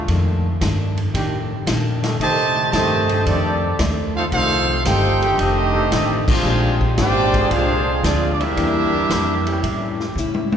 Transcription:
0.08 upright bass F2, steel-string acoustic guitar F2 D#3 A3 D4, kick, ride
0.61 steel-string acoustic guitar F2 D#3 A3 D4, upright bass G2, kick, snare, hi-hat pedal, ride
0.97 ride
1.13 steel-string acoustic guitar F2 D#3 A3, upright bass A2, trombone section D#3 A3 D4 G4, kick, ride
1.17 steel-string acoustic guitar D4
1.66 steel-string acoustic guitar F2 D#3 A3 D4, upright bass A#2, kick, snare, hi-hat pedal, ride
2.03 trombone section D#3 A3 D4 A4, snare, ride
2.20 steel-string acoustic guitar F2 D#3 A3 D4, upright bass C3, trombone section C3 D#3 A3, trumpet section G4 C5 D#5 A5, kick, ride
2.72 steel-string acoustic guitar F2 D#3 A3 D4, upright bass G2, trombone section C3 D#3 A3, trumpet section G4 C5 D#5 A5, kick, snare, hi-hat pedal, ride
3.08 trombone section D#3 A3 D4 G4, ride
3.25 steel-string acoustic guitar F2 D#3 A3 D4, upright bass F2, trombone section D#3 A3 D4, trumpet section C4 G4 A4 D5, kick, ride
3.79 upright bass D#2, steel-string acoustic guitar F2 D#3 A3 D4, kick, snare, hi-hat pedal, ride
4.15 trombone section A3 C4 F4, trumpet section D#4 A4 C5 F5
4.32 upright bass C2, steel-string acoustic guitar F2 D#3 A3 D4, trombone section A3 C4 F4, trumpet section D#4 A4 C5 F5, kick, ride
4.85 upright bass G1, steel-string acoustic guitar F2 D#3 A3 D4, trombone section C4 D#4 G4, trumpet section D#4 A4 C5 G5, kick, snare, hi-hat pedal, ride
5.20 trombone section D#3 A3 D4 G4, ride
5.38 upright bass F1, steel-string acoustic guitar F2 D#3 A3 D4, trombone section A3 C4 D#4, trumpet section C4 G4 A4 D#5, kick, ride
5.72 trombone section D#3 A3 D4 G4
5.91 upright bass A1, steel-string acoustic guitar F2 D#3 A3 D4, kick, snare, hi-hat pedal, ride
6.28 trombone section G#3 D4 F4, trumpet section D4 G#4 C5 F5, kick, crash
6.43 upright bass A#1, steel-string acoustic guitar A#2 G#3 D4, trombone section D3 G#3 C4 G4
6.47 steel-string acoustic guitar G4
6.81 kick
6.97 upright bass G#1, steel-string acoustic guitar A#2 G#3 D4 G4, trombone section G#3 D4 G4, trumpet section F4 C5 D5 G5, kick, snare, hi-hat pedal, ride
7.33 trombone section D3 G#3 C4 G#4, kick, ride
7.50 upright bass C2, steel-string acoustic guitar A#2 G#3 D4 G4, trombone section G#3 D4 F4, trumpet section D4 G#4 C5 F5, kick, ride
8.03 upright bass D2, steel-string acoustic guitar A#2 G#3 D4 G4, trombone section F3 G#3 D4, trumpet section C4 F4 G#4 D5, kick, snare, hi-hat pedal, ride
8.32 trumpet section D5
8.40 trombone section G3 A#3 E4, trumpet section D4 G4 A#4 E5, ride
8.56 upright bass E2, steel-string acoustic guitar E3 A#3 D4 G4, trombone section E3 A#3 D4 G4, kick, ride
9.10 upright bass F2, steel-string acoustic guitar E3 A#3 D4 G4, kick, snare, hi-hat pedal, ride
9.46 trombone section E3 A3 C#4 G4, ride
9.63 upright bass A2, steel-string acoustic guitar A2 G3 C#4 E4, kick, ride
10.00 snare
10.15 steel-string acoustic guitar A2 G3 C#4 E4, upright bass C#3, hi-hat pedal
10.34 high tom
10.52 high tom

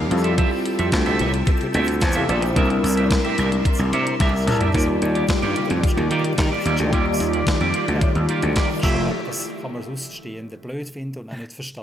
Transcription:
Already playing: string machine G4 G5
0.10 slap bass F2, tine electric piano G3 C4 E4 F4 A4, string machine A5 E6, muted clean electric guitar stroke, closed hi-hat
0.24 clean electric guitar C4 G4 A4 E5, closed hi-hat
0.37 clean electric guitar C4 G4 A4 E5, kick, closed hi-hat
0.51 muted clean electric guitar stroke
0.65 muted clean electric guitar stroke, closed hi-hat
0.79 slap bass F2, clean electric guitar C4 G4 A4 E5, closed hi-hat
0.92 slap bass D2, muted clean electric guitar stroke, kick, snare, clap, closed hi-hat
1.06 clean electric guitar C4 G4 A4 E5, closed hi-hat
1.19 slap bass C2, clean electric guitar C4 G4 A4 E5, closed hi-hat
1.34 muted clean electric guitar stroke, closed hi-hat
1.47 muted clean electric guitar stroke, kick, closed hi-hat
1.61 muted clean electric guitar stroke, closed hi-hat
1.74 slap bass D2, clean electric guitar C4 G4 A4 E5, closed hi-hat
1.88 muted clean electric guitar stroke, closed hi-hat
2.01 slap bass E2, tine electric piano C5 A5, muted clean electric guitar stroke, kick, snare, clap, closed hi-hat
2.15 clean electric guitar C4 G4 A4 E5, tine electric piano A4 F5
2.29 slap bass A#1, clean electric guitar C4 G4 A4 E5, tine electric piano F4 D5, closed hi-hat
2.42 tine electric piano E4 C5, muted clean electric guitar stroke, closed hi-hat
2.55 slap bass C2, tine electric piano G3 C4 D4 E4 A#4, clean electric guitar D4 G4 A#4 E5, string machine A#4 D5 C6, kick, closed hi-hat
2.70 muted clean electric guitar stroke, closed hi-hat
2.83 slap bass C2, muted clean electric guitar stroke, closed hi-hat
2.97 clean electric guitar D4 G4 A#4 E5, closed hi-hat
3.11 muted clean electric guitar stroke, kick, snare, clap, closed hi-hat
3.24 clean electric guitar D4 G4 A#4 E5, closed hi-hat
3.38 slap bass C2, clean electric guitar D4 G4 A#4 E5, closed hi-hat
3.52 muted clean electric guitar stroke, closed hi-hat
3.65 muted clean electric guitar stroke, kick, closed hi-hat
3.79 slap bass C2, muted clean electric guitar stroke
3.93 slap bass C3, clean electric guitar D4 G4 A#4 E5, closed hi-hat
4.07 closed hi-hat
4.20 slap bass C2, clean electric guitar D4 G4 A#4 E5, tine electric piano E5, kick, snare, closed hi-hat
4.34 muted clean electric guitar stroke
4.47 slap bass C2, tine electric piano A5, muted clean electric guitar stroke, closed hi-hat, mid tom
4.61 clean electric guitar D4 G4 A#4 E5, closed hi-hat, floor tom
4.74 slap bass D#2, string machine D#3 F4 G4 D5, tine electric piano G3 D#4 F4 C#5, clean electric guitar A#3 F4 G4 D5, kick, closed hi-hat
4.82 tine electric piano D5
4.88 muted clean electric guitar stroke
5.02 slap bass D#2, muted clean electric guitar stroke, closed hi-hat
5.15 clean electric guitar A#3 F4 G4 D5, closed hi-hat
5.29 muted clean electric guitar stroke, kick, snare, clap, closed hi-hat
5.42 slap bass G2, clean electric guitar A#3 F4 G4 D5, closed hi-hat
5.56 clean electric guitar A#3 F4 G4 D5, closed hi-hat
5.70 slap bass F2, closed hi-hat
5.83 muted clean electric guitar stroke, kick, closed hi-hat
5.97 slap bass D#2, muted clean electric guitar stroke, closed hi-hat
6.10 slap bass D#3, clean electric guitar A#3 F4 G4 D5, closed hi-hat
6.24 muted clean electric guitar stroke, closed hi-hat
6.38 slap bass D#3, muted clean electric guitar stroke, kick, snare, clap, closed hi-hat
6.52 clean electric guitar A#3 F4 G4 D5
6.65 slap bass D#2, clean electric guitar A#3 F4 G4 D5, closed hi-hat
6.79 slap bass D2, muted clean electric guitar stroke, closed hi-hat
6.92 slap bass D#2, tine electric piano G3 D#4 F4 D5, clean electric guitar A#3 F4 G4 D5, kick, closed hi-hat
7.06 muted clean electric guitar stroke
7.20 slap bass D#2, muted clean electric guitar stroke, closed hi-hat
7.33 clean electric guitar A#3 F4 G4 D5, closed hi-hat
7.47 muted clean electric guitar stroke, kick, snare, clap, closed hi-hat
7.61 slap bass F2, clean electric guitar A#3 F4 G4 D5, closed hi-hat
7.74 clean electric guitar A#3 F4 G4 D5, closed hi-hat
7.88 slap bass D2, muted clean electric guitar stroke, closed hi-hat
8.01 muted clean electric guitar stroke, kick, closed hi-hat
8.15 slap bass D#2, muted clean electric guitar stroke, closed hi-hat
8.29 clean electric guitar A#3 F4 G4 D5, closed hi-hat
8.42 slap bass D2, muted clean electric guitar stroke, closed hi-hat
8.56 clean electric guitar A#3 F4 G4 D5, kick, snare, clap, closed hi-hat
8.70 muted clean electric guitar stroke
8.83 slap bass F1, tine electric piano A3 F4 G4 E5, clean electric guitar A3 E4 G4 C5, kick, crash

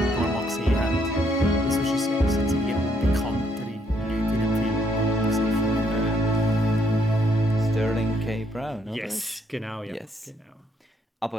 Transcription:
Already playing: viola section G#3 B3, french horn section G#3 E4, woodwind section B3 E4 G#4 E5, cello section F#4, violin section G#4 E5 F#6
0.17 double bass section E2, viola section B3, cello section E4, violin section E6
0.66 double bass section E2, viola section G#3 C#4, french horn section C#4 E4, woodwind section C#4 E4 E5, cello section E4, violin section G#4 E5 E6, taiko
0.91 double bass section E2, viola section C#4
1.16 double bass section E2, cello section C#4, viola section C#4 E4, violin section C#6
1.41 double bass section E2, viola section G#3 C#4, taiko
1.67 double bass section E2, cello section C#4, viola section C#4, violin section C#6
2.20 double bass section E2, cello section G#3, viola section G#3 C#4, violin section G#5, taiko
2.48 double bass section E2, viola section C#4
2.75 double bass section E2, viola section C#4 E4
3.03 double bass section E2, viola section G#3 C#4, taiko
3.31 double bass section E2, viola section C#4
3.88 double bass section A1, timpani A2, cello section A3, woodwind section C#4 E4 A4 E5, french horn section C#4 E4, viola section C#4 E4, violin section A4 E5 A5, taiko

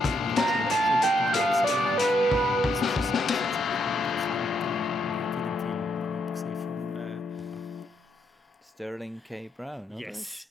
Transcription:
0.04 overdriven electric guitar F3 A#3 D4, kick, closed hi-hat
0.36 overdriven electric guitar A#3 D4, analog synth lead A#5, snare, closed hi-hat
0.69 overdriven electric guitar F3 A#3 D4, analog synth lead A5, closed hi-hat
1.01 overdriven electric guitar A#3 D4, analog synth lead G5, closed hi-hat
1.32 overdriven electric guitar G3 B3 D4, analog synth lead F5, closed hi-hat
1.64 overdriven electric guitar D4, analog synth lead D5, closed hi-hat
1.69 overdriven electric guitar B3
1.98 overdriven electric guitar G3 B3 D4, analog synth lead B4, closed hi-hat
2.31 overdriven electric guitar B3 D4, kick
2.63 overdriven electric guitar G3 B3 D4, kick
2.82 snare
2.95 overdriven electric guitar B3 D4, kick
3.14 snare
3.28 overdriven electric guitar F3 A3 D4 F4, snare, ride bell

